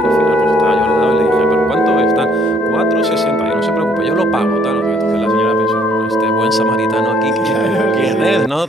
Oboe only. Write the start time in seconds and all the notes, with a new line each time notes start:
0.03 B4
0.45 B4
0.86 B4
1.30 B4
1.74 C5
2.18 C5
2.59 C5
3.04 A4
3.49 B4
3.93 C5
4.37 D5
4.82 E5
5.26 C5
5.68 C5
6.11 C5
6.54 C5
6.95 C5
7.36 C5
7.76 C5
8.17 C5